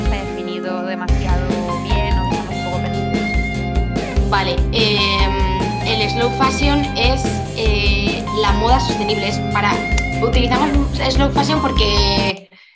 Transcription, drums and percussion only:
0.06 kick medium
0.06 hi-hat pedal medium
0.06 open hi-hat medium
1.08 kick loud
1.08 crash medium
1.29 kick medium
1.29 hi-hat pedal medium
1.29 open hi-hat medium
1.50 snare loud
1.50 hi-hat pedal medium
1.50 open hi-hat medium
1.70 hi-hat pedal medium
1.70 open hi-hat medium
1.90 kick loud
1.90 hi-hat pedal medium
1.90 open hi-hat loud
2.11 kick medium
2.11 hi-hat pedal medium
2.11 open hi-hat medium
2.31 snare loud
2.31 hi-hat pedal medium
2.31 open hi-hat loud
2.52 hi-hat pedal medium
2.52 open hi-hat medium
2.73 hi-hat pedal medium
2.73 open hi-hat medium
2.94 hi-hat pedal medium
2.94 open hi-hat medium
3.14 snare loud
3.14 hi-hat pedal medium
3.14 open hi-hat medium
3.34 kick medium
3.34 hi-hat pedal medium
3.34 open hi-hat medium
3.54 hi-hat pedal medium
3.54 open hi-hat loud
3.75 kick medium
3.75 hi-hat pedal medium
3.75 open hi-hat medium
3.96 snare loud
3.96 hi-hat pedal medium
3.96 open hi-hat loud
4.16 kick loud
4.16 hi-hat pedal medium
4.16 open hi-hat medium
4.37 hi-hat pedal medium
4.37 open hi-hat medium
4.58 kick loud
4.58 hi-hat pedal medium
4.58 open hi-hat medium
4.78 snare loud
4.78 hi-hat pedal medium
4.78 open hi-hat medium
4.99 hi-hat pedal medium
4.99 open hi-hat medium
5.19 kick loud
5.19 snare soft
5.19 hi-hat pedal medium
5.19 open hi-hat loud
5.39 kick medium
5.39 hi-hat pedal medium
5.39 open hi-hat medium
5.60 snare loud
5.60 hi-hat pedal medium
5.60 open hi-hat loud
5.80 hi-hat pedal medium
5.80 open hi-hat medium
6.01 hi-hat pedal medium
6.01 open hi-hat loud
6.21 hi-hat pedal medium
6.21 open hi-hat medium
6.42 snare loud
6.42 hi-hat pedal medium
6.42 open hi-hat medium
6.63 kick medium
6.63 hi-hat pedal medium
6.63 open hi-hat medium
6.83 hi-hat pedal medium
6.83 open hi-hat loud
7.04 kick medium
7.04 hi-hat pedal medium
7.04 open hi-hat medium
7.24 snare loud
7.24 hi-hat pedal medium
7.24 open hi-hat loud
7.45 hi-hat pedal medium
7.45 open hi-hat medium
7.65 kick loud
7.65 hi-hat pedal medium
7.65 open hi-hat medium
7.86 kick loud
7.86 hi-hat pedal medium
7.86 open hi-hat medium
8.07 snare loud
8.07 hi-hat pedal medium
8.07 open hi-hat medium
8.27 hi-hat pedal medium
8.27 open hi-hat medium
8.47 kick medium
8.47 hi-hat pedal medium
8.47 open hi-hat loud
8.68 kick medium
8.68 hi-hat pedal medium
8.68 open hi-hat medium
8.89 snare loud
8.89 hi-hat pedal medium
8.89 open hi-hat loud
9.09 hi-hat pedal medium
9.09 open hi-hat medium
9.30 hi-hat pedal medium
9.30 open hi-hat medium
9.51 hi-hat pedal medium
9.51 open hi-hat medium
9.71 snare loud
9.71 hi-hat pedal medium
9.71 open hi-hat medium
9.92 kick loud
9.92 hi-hat pedal medium
9.92 open hi-hat medium
10.12 snare soft
10.12 hi-hat pedal medium
10.12 open hi-hat loud
10.33 kick loud
10.33 hi-hat pedal medium
10.33 open hi-hat medium
10.53 snare loud
10.53 hi-hat pedal medium
10.53 open hi-hat loud
10.74 kick loud
10.74 hi-hat pedal medium
10.74 open hi-hat medium
10.95 hi-hat pedal medium
10.95 open hi-hat medium
11.15 kick medium
11.15 hi-hat pedal medium
11.15 open hi-hat medium
11.35 snare loud
11.35 hi-hat pedal medium
11.35 open hi-hat medium
11.56 hi-hat pedal medium
11.56 open hi-hat medium
11.76 kick loud
11.76 snare soft
11.76 hi-hat pedal medium
11.76 open hi-hat loud
11.97 kick loud
11.97 hi-hat pedal medium
11.97 open hi-hat medium
12.17 snare loud
12.17 hi-hat pedal medium
12.17 open hi-hat loud

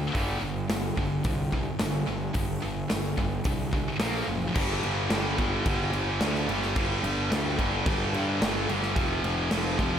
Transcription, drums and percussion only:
0.15 kick medium
0.15 open hi-hat soft
0.70 snare loud
0.70 open hi-hat soft
0.97 kick medium
1.24 kick loud
1.24 open hi-hat soft
1.52 kick medium
1.79 snare loud
1.79 open hi-hat medium
2.34 kick loud
2.34 open hi-hat soft
2.90 snare loud
2.90 open hi-hat medium
3.18 kick medium
3.44 kick loud
3.44 open hi-hat medium
3.73 kick medium
4.00 snare loud
4.00 open hi-hat medium
4.55 kick loud
4.55 crash loud
4.55 crash medium
4.83 crash medium
5.10 snare loud
5.10 crash medium
5.38 kick medium
5.38 crash medium
5.66 kick loud
5.66 crash medium
5.93 crash medium
6.21 snare loud
6.21 crash medium
6.35 snare soft
6.49 crash medium
6.62 snare soft
6.76 kick loud
6.76 crash medium
7.04 crash medium
7.32 snare loud
7.32 crash medium
7.59 kick medium
7.59 crash medium
7.86 kick loud
7.86 crash medium
8.14 crash medium
8.42 snare loud
8.42 crash medium
8.69 crash medium
8.83 snare soft
8.96 kick loud
8.96 crash medium
9.24 crash medium
9.51 snare loud
9.51 crash medium
9.79 kick medium
9.79 crash medium

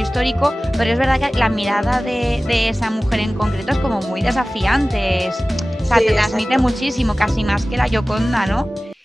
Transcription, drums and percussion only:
0.05 closed hi-hat medium
0.15 kick medium
0.15 closed hi-hat medium
0.15 tambourine medium
0.44 closed hi-hat medium
0.44 tambourine medium
0.64 kick medium
0.64 closed hi-hat medium
0.74 snare loud
0.74 clap medium
0.74 closed hi-hat medium
0.74 tambourine medium
1.04 kick loud
1.04 open hi-hat medium
1.23 closed hi-hat medium
1.34 kick loud
1.34 closed hi-hat medium
1.34 tambourine medium
1.63 closed hi-hat medium
1.63 tambourine medium
1.83 kick medium
1.83 closed hi-hat medium
1.93 snare loud
1.93 clap loud
1.93 closed hi-hat medium
1.93 tambourine medium
2.23 kick loud
2.23 open hi-hat medium
2.23 tambourine medium
2.42 closed hi-hat medium
2.53 kick medium
2.53 closed hi-hat medium
2.53 tambourine medium
2.82 closed hi-hat medium
2.82 tambourine medium
3.02 kick medium
3.02 closed hi-hat medium
3.12 snare loud
3.12 clap loud
3.12 closed hi-hat medium
3.12 tambourine medium
3.42 kick medium
3.42 open hi-hat medium
3.62 closed hi-hat medium
3.71 kick loud
3.71 closed hi-hat medium
3.71 tambourine medium
4.01 closed hi-hat medium
4.01 tambourine medium
4.21 kick medium
4.21 closed hi-hat medium
4.31 snare loud
4.31 clap loud
4.31 closed hi-hat medium
4.31 tambourine medium
4.61 kick medium
4.61 open hi-hat medium
4.61 tambourine medium
4.81 closed hi-hat medium
4.90 kick medium
4.90 closed hi-hat medium
4.90 tambourine medium
5.20 closed hi-hat medium
5.20 tambourine medium
5.39 kick medium
5.39 closed hi-hat medium
5.50 snare loud
5.50 clap medium
5.50 closed hi-hat medium
5.50 tambourine medium
5.79 kick medium
5.79 open hi-hat medium
5.99 closed hi-hat medium
6.09 kick loud
6.09 closed hi-hat medium
6.09 tambourine medium
6.39 closed hi-hat medium
6.39 tambourine medium
6.59 kick medium
6.59 closed hi-hat medium
6.69 snare loud
6.69 clap loud
6.69 closed hi-hat medium
6.69 tambourine medium
6.98 kick loud
6.98 open hi-hat medium
6.98 tambourine medium
7.18 closed hi-hat medium
7.28 kick medium
7.28 closed hi-hat medium
7.28 tambourine medium
7.57 kick medium
7.57 snare medium
7.57 closed hi-hat medium
7.57 tambourine medium
7.77 kick medium
7.77 closed hi-hat medium
7.88 snare medium
7.88 closed hi-hat medium
8.07 snare medium
8.17 snare loud
8.17 open hi-hat medium
8.37 snare loud
8.37 closed hi-hat medium
8.46 kick loud
8.46 closed hi-hat medium
8.76 closed hi-hat medium

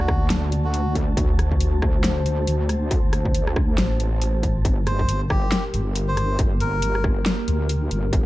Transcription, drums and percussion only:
0.08 kick loud
0.08 cross-stick medium
0.30 snare loud
0.30 closed hi-hat medium
0.52 closed hi-hat soft
0.74 closed hi-hat medium
0.95 kick medium
0.95 closed hi-hat medium
1.17 kick loud
1.17 closed hi-hat medium
1.39 cross-stick medium
1.39 closed hi-hat medium
1.52 kick medium
1.61 closed hi-hat medium
1.82 kick loud
1.82 cross-stick medium
2.04 snare loud
2.04 closed hi-hat medium
2.26 closed hi-hat medium
2.47 closed hi-hat medium
2.69 cross-stick medium
2.69 closed hi-hat medium
2.91 kick loud
2.91 closed hi-hat medium
3.13 cross-stick medium
3.13 closed hi-hat medium
3.25 kick medium
3.35 closed hi-hat medium
3.47 cross-stick medium
3.56 kick loud
3.56 cross-stick medium
3.78 snare loud
3.78 closed hi-hat medium
4.00 closed hi-hat medium
4.22 closed hi-hat medium
4.43 kick medium
4.43 closed hi-hat medium
4.65 kick loud
4.65 closed hi-hat medium
4.87 cross-stick medium
4.87 closed hi-hat medium
4.99 kick medium
5.09 closed hi-hat medium
5.30 kick loud
5.30 cross-stick medium
5.52 snare loud
5.52 closed hi-hat medium
5.74 closed hi-hat medium
5.96 closed hi-hat medium
6.17 cross-stick medium
6.17 closed hi-hat medium
6.39 kick loud
6.39 closed hi-hat medium
6.60 closed hi-hat medium
6.82 closed hi-hat medium
6.95 cross-stick medium
7.04 kick loud
7.04 cross-stick medium
7.26 snare loud
7.26 closed hi-hat medium
7.48 closed hi-hat medium
7.69 closed hi-hat medium
7.91 closed hi-hat medium
8.13 kick loud
8.13 closed hi-hat medium

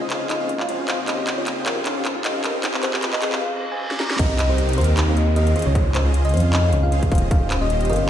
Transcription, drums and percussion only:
0.10 clap medium
0.10 closed hi-hat medium
0.30 clap medium
0.30 closed hi-hat medium
0.49 closed hi-hat medium
0.60 clap medium
0.69 closed hi-hat medium
0.88 clap medium
0.88 closed hi-hat medium
1.08 clap medium
1.08 closed hi-hat medium
1.27 clap medium
1.27 closed hi-hat medium
1.47 clap medium
1.47 closed hi-hat medium
1.66 clap medium
1.66 closed hi-hat medium
1.86 clap medium
1.86 closed hi-hat medium
2.05 clap medium
2.05 closed hi-hat medium
2.25 clap medium
2.25 closed hi-hat medium
2.44 clap medium
2.44 closed hi-hat medium
2.64 clap medium
2.64 closed hi-hat medium
2.74 clap medium
2.83 clap loud
2.83 closed hi-hat medium
2.94 clap medium
3.03 clap loud
3.03 closed hi-hat medium
3.13 clap medium
3.22 clap loud
3.22 closed hi-hat medium
3.32 clap medium
3.91 snare medium
4.00 snare medium
4.10 snare medium
4.19 kick loud
4.19 closed hi-hat medium
4.19 crash loud
4.39 clap medium
4.39 closed hi-hat medium
4.58 closed hi-hat medium
4.69 closed hi-hat medium
4.73 closed hi-hat medium
4.78 closed hi-hat medium
4.81 closed hi-hat medium
4.84 closed hi-hat medium
4.97 clap loud
4.97 closed hi-hat medium
5.17 closed hi-hat medium
5.36 closed hi-hat medium
5.47 closed hi-hat medium
5.56 closed hi-hat medium
5.59 closed hi-hat medium
5.62 closed hi-hat medium
5.75 kick loud
5.75 closed hi-hat medium
5.95 clap medium
5.95 closed hi-hat medium
6.14 closed hi-hat medium
6.25 closed hi-hat soft
6.29 closed hi-hat medium
6.34 closed hi-hat medium
6.37 closed hi-hat medium
6.40 closed hi-hat medium
6.53 clap loud
6.53 closed hi-hat medium
6.73 closed hi-hat medium
6.92 closed hi-hat medium
7.03 kick medium
7.03 closed hi-hat medium
7.12 kick loud
7.12 closed hi-hat medium
7.15 closed hi-hat medium
7.18 closed hi-hat medium
7.31 kick loud
7.31 closed hi-hat medium
7.51 clap medium
7.51 closed hi-hat medium
7.70 closed hi-hat medium
7.81 closed hi-hat soft
7.85 closed hi-hat medium
7.89 closed hi-hat soft
7.93 closed hi-hat medium
7.96 closed hi-hat medium

